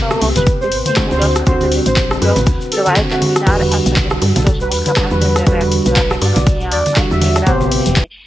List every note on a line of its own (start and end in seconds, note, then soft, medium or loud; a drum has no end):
0.00 0.17 E1 medium
0.00 0.94 C3 loud
0.00 0.94 B3 medium
0.00 0.94 G4 loud
0.11 cross-stick medium
0.11 muted conga medium
0.11 shaker soft
0.21 0.32 C2 medium
0.21 open hi-hat loud
0.36 0.73 E1 medium
0.36 0.52 B4 medium
0.36 closed hi-hat medium
0.36 high conga medium
0.36 low conga medium
0.36 shaker medium
0.47 kick loud
0.47 closed hi-hat medium
0.47 shaker medium
0.61 0.77 C5 medium
0.61 shaker soft
0.72 0.82 A1 medium
0.72 open hi-hat medium
0.85 1.02 C5 loud
0.85 closed hi-hat medium
0.85 high conga medium
0.85 shaker medium
0.96 1.44 D3 medium
0.96 1.44 C4 medium
0.96 1.44 F#4 loud
0.96 kick loud
0.96 cross-stick medium
0.96 clap loud
0.96 closed hi-hat medium
0.96 shaker medium
1.11 1.42 D2 medium
1.11 1.37 C5 loud
1.11 muted conga medium
1.11 shaker soft
1.22 open hi-hat loud
1.22 high conga medium
1.36 cross-stick medium
1.36 closed hi-hat medium
1.36 shaker medium
1.46 1.80 D2 loud
1.46 2.94 D3 medium
1.46 2.94 C4 medium
1.46 2.94 F#4 loud
1.46 1.73 C5 loud
1.46 kick loud
1.46 closed hi-hat medium
1.46 shaker medium
1.60 open hi-hat medium
1.60 high conga medium
1.60 shaker soft
1.72 open hi-hat loud
1.86 2.17 A1 loud
1.86 2.12 C5 loud
1.86 closed hi-hat medium
1.86 shaker medium
1.96 kick loud
1.96 clap loud
1.96 closed hi-hat medium
1.96 high conga medium
1.96 shaker medium
2.11 cross-stick medium
2.11 muted conga medium
2.11 shaker soft
2.22 2.32 F#2 loud
2.22 2.58 B4 medium
2.22 open hi-hat loud
2.36 2.46 A1 medium
2.36 closed hi-hat medium
2.36 high conga medium
2.36 low conga loud
2.36 shaker medium
2.46 2.57 D2 medium
2.46 kick loud
2.46 closed hi-hat medium
2.46 muted conga soft
2.46 shaker medium
2.61 shaker soft
2.72 2.98 A4 loud
2.72 open hi-hat loud
2.86 closed hi-hat medium
2.86 high conga medium
2.86 shaker medium
2.96 3.44 D3 medium
2.96 3.44 C4 medium
2.96 3.44 F#4 medium
2.96 kick loud
2.96 clap loud
2.96 closed hi-hat medium
2.96 shaker medium
3.10 3.37 F#4 medium
3.10 clap soft
3.10 muted conga medium
3.10 shaker soft
3.22 open hi-hat loud
3.22 high conga loud
3.36 cross-stick medium
3.36 closed hi-hat medium
3.36 shaker medium
3.47 3.80 E2 loud
3.47 4.94 D3 loud
3.47 4.94 G3 medium
3.47 4.94 F#4 loud
3.47 3.73 B4 loud
3.47 kick loud
3.47 closed hi-hat medium
3.47 crash medium
3.47 shaker medium
3.61 high conga medium
3.61 shaker soft
3.72 open hi-hat loud
3.86 4.17 B1 loud
3.86 closed hi-hat medium
3.86 shaker medium
3.96 kick loud
3.96 clap loud
3.96 closed hi-hat medium
3.96 high conga medium
3.96 shaker medium
4.10 cross-stick medium
4.10 muted conga medium
4.10 shaker soft
4.22 4.32 G2 medium
4.22 open hi-hat loud
4.36 4.73 B1 medium
4.36 4.52 A4 medium
4.36 closed hi-hat medium
4.36 high conga medium
4.36 low conga medium
4.36 shaker medium
4.47 kick loud
4.47 closed hi-hat medium
4.47 shaker medium
4.60 4.77 B4 medium
4.60 shaker soft
4.72 4.82 E2 medium
4.72 open hi-hat loud
4.86 5.02 B4 medium
4.86 closed hi-hat medium
4.86 high conga medium
4.86 shaker medium
4.96 5.44 D3 medium
4.96 5.44 G3 medium
4.96 5.44 F#4 medium
4.96 kick loud
4.96 cross-stick medium
4.96 clap loud
4.96 closed hi-hat medium
4.96 shaker medium
5.10 5.42 E2 loud
5.10 5.37 B4 loud
5.10 muted conga medium
5.10 shaker soft
5.21 open hi-hat loud
5.21 high conga medium
5.36 cross-stick medium
5.36 closed hi-hat medium
5.36 shaker medium
5.47 5.80 E2 loud
5.47 6.94 D3 medium
5.47 6.94 G3 medium
5.47 6.94 F#4 loud
5.47 5.73 B4 loud
5.47 kick loud
5.47 closed hi-hat medium
5.47 shaker medium
5.61 open hi-hat medium
5.61 high conga medium
5.61 shaker soft
5.72 open hi-hat loud
5.86 6.17 B1 loud
5.86 6.12 B4 loud
5.86 closed hi-hat medium
5.86 shaker medium
5.96 kick loud
5.96 clap loud
5.96 closed hi-hat medium
5.96 high conga medium
5.96 shaker medium
6.11 cross-stick medium
6.11 muted conga medium
6.11 shaker soft
6.22 6.32 G2 medium
6.22 6.58 D5 loud
6.22 open hi-hat loud
6.36 6.73 B1 loud
6.36 closed hi-hat medium
6.36 high conga medium
6.36 low conga medium
6.36 shaker medium
6.47 kick loud
6.47 closed hi-hat medium
6.47 muted conga medium
6.47 shaker medium
6.61 shaker soft
6.72 6.82 E2 medium
6.72 6.98 D5 loud
6.72 open hi-hat loud
6.86 closed hi-hat medium
6.86 high conga medium
6.86 shaker medium
6.96 7.44 D3 medium
6.96 7.44 G3 medium
6.96 7.44 F#4 loud
6.96 kick loud
6.96 clap loud
6.96 closed hi-hat medium
6.96 shaker medium
7.11 7.42 E2 medium
7.11 7.37 E5 medium
7.11 muted conga medium
7.11 shaker soft
7.21 open hi-hat loud
7.21 high conga loud
7.36 cross-stick medium
7.36 closed hi-hat medium
7.36 shaker medium
7.46 7.80 A1 loud
7.46 8.04 C3 loud
7.46 8.04 B3 medium
7.46 8.04 G4 loud
7.46 7.73 C5 loud
7.46 kick loud
7.46 closed hi-hat medium
7.46 shaker medium
7.61 high conga loud
7.61 shaker soft
7.72 open hi-hat loud
7.86 8.04 E1 loud
7.86 closed hi-hat medium
7.86 shaker medium
7.96 kick loud
7.96 clap loud
7.96 closed hi-hat medium
7.96 high conga medium
7.96 shaker medium